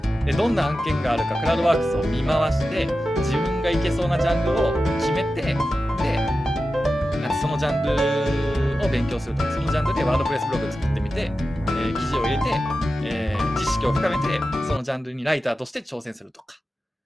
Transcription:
0.03 A1 A2
0.21 C#2
0.32 E2 E3 A3 C#4 E4
0.49 C#2 C#4 E4
0.60 D2 D3 D6
0.74 B5
0.79 C6
0.88 F#2 D3 A3 D4 F#4
1.06 G#1 D4 F#4
1.18 A1 A2 A5
1.35 G5
1.45 D#2 E3 A3 C#4 E4 A5
1.63 C#4 E4 E5
1.73 E1 E2 G4 B4
1.92 G#1
2.02 G#1 E3 G#3 B3 E4
2.20 B3 E4
2.26 D#5
2.31 A1 A2 E5
2.49 C#2
2.60 E2 E3 A3 C#4 E4
2.77 C#2 C#4 E4
2.88 A1 E2 C5
3.06 A4
3.16 C#2 E3 A3 C#4 E4 G4
3.34 E2 A4
3.45 A1 A2
3.73 A1 E3 A3 C#4 E4
3.90 C#4 E4
4.01 C#2 E2
4.15 C#2 C5 D#5
4.19 E5
4.29 A1 E3 A3 C#4 E4 C5 E5
4.46 C#4 E4 G4 C5
4.57 A1 A2 G4 C5
4.74 C#2 E4 A4
4.85 E2 E3 A3 C#4 E4 A4
5.02 C#2 C#4 E4 A4
5.14 A1 E2
5.42 C#2 E3 A3 C#4 E4
5.56 E2 E4 B5
5.60 C#4 C6
5.71 A1 A2 E6
5.89 C6
5.98 A1 E3 A3 C#4 E4 A5
6.17 G5
6.28 C#2 B2 A5
6.45 C#2 G5
6.55 A1 C#3 E5
6.74 C5
6.84 D2 D3 D5
7.01 F#2
7.12 A2 D3 A3 D4 F#4
7.25 F#4 G#5
7.30 F#2 D4 A5
7.41 D2 C#3
7.69 F#2 B2 E5
7.87 G#1 C5
7.97 A1 A2 A4 C#5
8.26 A1 E3 A3 C#4 E4
8.43 C#4 E4
8.55 C#2 E2
8.72 C#2
8.83 A1 E3 A3 C#4 E4
9.00 C#4 E4
9.11 A1 A2
9.28 C#2
9.39 E2 E3 A3 C#4 E4 E6
9.56 C#2 C#4 E4
9.67 A1 E2 E6
9.86 C6
9.96 C#2 E3 A3 C#4 E4 A5
10.14 E2 C#4 E4 C6
10.25 A1 A2 A5
10.38 G#5
10.42 A5
10.53 A1 E3 A3 C#4 E4
10.70 C#4 E4
10.82 C#2 G#2
10.99 C#2
11.09 A1 F#2
11.38 E1 E2
11.56 G#1
11.67 B1 E3 G#3 B3 E4 E6
11.85 G#1 B3 E4
11.95 E1 B2 E6
12.13 C6
12.24 G#1 C#3 G5
12.41 B1 C6
12.52 D2 D3 A5
12.66 C#6
12.70 D6
12.81 D2 D3 A3 D4 F#4
12.99 D4 F#4
13.10 F#2 A2
13.27 F#2
13.35 C#6
13.39 B1 D3 A3 D4 F#4 D6
13.56 D4 F#4 E6
13.67 A1 A2 C6
13.84 C#2 C6
13.95 E2 E3 A3 C#4 E4 E6
14.13 C#2 C#4 E4 C6
14.24 D2 D3 D6
14.42 E6
14.52 F#2 D3 A3 D4 F#4 D6
14.70 A2 D4 F#4 D6

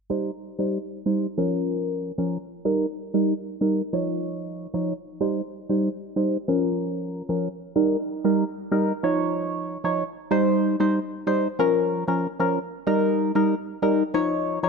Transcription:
0.10 G3 D#4 C5
0.59 G3 D#4 C5
1.06 G3 D#4 C5
1.38 F3 C#4 A#4
2.18 F3 C#4 A#4
2.65 G3 D#4 A#4
3.14 G3 D#4 A#4
3.61 G3 D#4 A#4
3.93 F3 D#4 C#5
4.74 F3 D#4 C#5
5.21 G3 D#4 C5
5.69 G3 D#4 C5
6.16 G3 D#4 C5
6.48 F3 C#4 A#4
7.29 F3 C#4 A#4
7.76 G3 D#4 A#4
8.24 G3 D#4 A#4
8.72 G3 D#4 A#4
9.03 F3 D#4 C#5
9.84 F3 D#4 C#5
10.31 G3 D#4 C5
10.80 G3 D#4 C5
11.27 G3 D#4 C5
11.59 F3 C#4 A#4
12.08 F3 C#4 A#4
12.40 F3 C#4 A#4
12.87 G3 D#4 A#4
13.35 G3 D#4 A#4
13.82 G3 D#4 A#4
14.14 F3 D#4 C#5
14.63 F3 D#4 C#5

